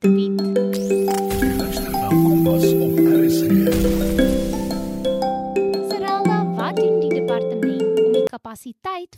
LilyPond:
\new Staff \with { instrumentName = "Kalimba" } { \time 12/8 \key g \mixolydian \tempo 4. = 116 << { g'4 e''4. r8 g''4. e''4 g''8 | e'4 c''4. r8 d''4. b'4 d''8 | c''4 a''4. r8 g''4. e''4 g''8 | f'4 d''4. r8 c''4. a'4 c''8 | } \\ { g4 r8 b'4 g'8 r4 c'4 e''4 | e4 r8 g'4 e'8 r4 g4 b'4 | c'4 r8 e''4 c''4 r8 g'4 e''4 | f4 r8 a'4 f'4 r8 c'4 a'4 | } >> }